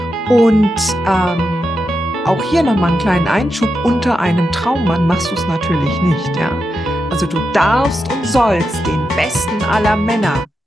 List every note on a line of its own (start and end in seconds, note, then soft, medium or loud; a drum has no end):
0.00 1.86 E2 medium
0.00 1.37 E4 soft
0.00 0.11 B4 medium
0.13 0.25 G#4 medium
0.13 muted nylon-string guitar stroke medium
0.27 0.36 G#2 medium
0.27 0.37 G#4 medium
0.38 0.62 G#4 medium
0.52 0.61 E2 medium
0.63 0.75 A4 medium
0.76 1.08 E2 medium
0.76 0.87 G#4 medium
0.87 1.37 B2 medium
0.87 1.12 B4 medium
1.13 1.24 E2 loud
1.13 1.26 C#5 medium
1.27 1.38 D5 medium
1.37 1.49 E2 medium
1.37 2.87 E3 medium
1.37 1.85 B4 medium
1.37 1.62 B4 medium
1.62 1.84 E2 loud
1.62 1.84 G#3 medium
1.62 1.75 C#5 medium
1.77 1.88 B4 medium
1.87 2.87 E2 medium
1.87 2.09 E2 medium
1.87 2.12 C#5 medium
2.13 2.85 C#4 medium
2.13 2.26 A4 medium
2.26 2.36 C#3 medium
2.26 2.38 A4 medium
2.37 2.62 B2 medium
2.37 2.62 B4 medium
2.51 2.61 E2 medium
2.63 2.87 C#3 medium
2.63 2.76 A4 medium
2.75 2.85 E2 medium
2.75 2.88 G#4 medium
2.88 3.09 D2 medium
2.88 3.87 D3 medium
2.88 3.12 B4 medium
3.13 3.24 D2 medium
3.13 3.89 E4 medium
3.13 3.25 C#5 medium
3.26 3.37 D5 medium
3.37 3.48 D2 loud
3.37 3.84 A3 medium
3.62 3.84 D2 medium
3.62 3.75 C#5 medium
3.75 3.86 B4 medium
3.87 4.08 E2 medium
3.87 4.37 E3 medium
3.87 5.62 G#3 medium
3.87 4.12 B3 medium
3.87 4.11 B4 medium
3.87 muted nylon-string guitar stroke medium
4.13 5.87 B3 medium
4.25 4.35 G#2 medium
4.25 4.37 G#4 medium
4.38 5.37 E3 medium
4.38 4.61 B4 medium
4.49 4.60 E2 medium
4.62 4.74 A4 medium
4.75 5.06 E2 medium
4.75 4.86 G#4 medium
4.87 5.37 B2 medium
4.87 5.10 B4 loud
5.12 5.23 E2 loud
5.12 5.24 C#5 medium
5.25 5.36 D5 medium
5.37 5.48 E2 medium
5.37 5.88 E3 medium
5.37 5.60 B4 medium
5.37 5.84 B4 medium
5.61 5.83 E2 medium
5.61 5.84 G#3 medium
5.61 5.73 C#5 medium
5.74 5.85 B4 medium
5.86 6.86 E2 medium
5.86 6.08 E2 medium
5.86 6.36 E3 medium
5.86 6.84 A3 medium
5.86 6.12 C#4 medium
5.86 6.10 C#5 medium
5.90 7.11 E4 medium
6.11 6.84 C#4 medium
6.11 6.24 A4 medium
6.25 6.35 C#3 medium
6.25 6.36 A4 medium
6.37 6.85 E3 medium
6.37 6.60 B4 medium
6.51 6.60 E2 medium
6.61 6.73 A4 medium
6.74 6.85 E2 medium
6.74 6.85 G#4 medium
6.86 7.08 D2 loud
6.86 7.85 D3 medium
6.86 7.10 B4 medium
7.11 7.23 D2 medium
7.11 7.88 E4 medium
7.11 7.23 C#5 medium
7.36 7.48 D2 medium
7.36 7.83 A3 medium
7.36 7.60 B4 medium
7.61 7.82 D2 medium
7.61 7.73 E5 medium
7.73 7.85 B4 medium
7.84 9.83 E2 medium
7.84 8.07 E2 medium
7.84 8.33 E3 medium
7.84 9.59 G#3 medium
7.84 8.09 B3 medium
7.84 9.35 G#4 medium
7.84 muted clean electric guitar stroke medium
7.84 kick medium
7.84 cross-stick medium
7.84 closed hi-hat soft
7.84 low agogo medium
7.84 shekere medium
8.10 9.85 B3 medium
8.10 8.22 G#4 medium
8.10 cross-stick medium
8.10 closed hi-hat medium
8.10 low conga medium
8.10 low agogo medium
8.10 shekere medium
8.23 8.34 G#2 medium
8.23 8.35 G#4 medium
8.23 closed hi-hat soft
8.23 high conga medium
8.34 9.34 E3 medium
8.34 8.59 B4 medium
8.34 kick medium
8.34 closed hi-hat soft
8.34 shekere medium
8.49 8.59 E2 medium
8.60 8.73 A4 medium
8.60 cross-stick medium
8.60 closed hi-hat medium
8.60 high conga medium
8.60 low conga medium
8.60 low agogo medium
8.60 shekere medium
8.73 9.05 E2 medium
8.73 8.85 G#4 medium
8.73 closed hi-hat soft
8.85 9.35 B2 medium
8.85 9.09 B4 medium
8.85 kick medium
8.85 closed hi-hat soft
8.85 shekere medium
9.10 9.21 E2 loud
9.10 9.22 C#5 medium
9.10 cross-stick medium
9.10 closed hi-hat medium
9.10 low agogo medium
9.10 shekere medium
9.23 9.34 D5 medium
9.23 closed hi-hat soft
9.34 9.47 E2 medium
9.34 10.35 E3 medium
9.34 9.59 B4 medium
9.34 9.82 B4 medium
9.34 kick medium
9.34 closed hi-hat soft
9.34 low conga medium
9.34 shekere medium
9.48 cross-stick medium
9.48 low agogo medium
9.60 9.82 E2 medium
9.60 9.82 G#3 medium
9.60 9.73 C#5 medium
9.60 closed hi-hat soft
9.60 low conga medium
9.60 shekere medium
9.73 9.85 B4 medium
9.73 closed hi-hat soft
9.73 high conga medium
9.84 10.06 E2 medium
9.84 10.09 C#5 medium
9.84 muted nylon-string guitar stroke medium
9.84 kick medium
9.84 cross-stick medium
9.84 closed hi-hat soft
9.84 low agogo medium
9.84 shekere medium
10.09 10.45 C#4 medium
10.09 10.22 A4 medium
10.09 cross-stick medium
10.09 closed hi-hat soft
10.09 low conga medium
10.09 low agogo medium
10.09 shekere medium
10.22 10.34 C#3 medium
10.22 10.34 A4 medium
10.22 closed hi-hat soft
10.22 high conga medium
10.35 10.45 E3 medium
10.35 10.45 B4 medium
10.35 kick medium
10.35 closed hi-hat medium
10.35 shekere medium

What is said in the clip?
und ähm, auch hier nochmal einen kleinen Einschub unter einem Traummann machst du es natürlich nicht, ja. Also du darfst und sollst den besten aller Männer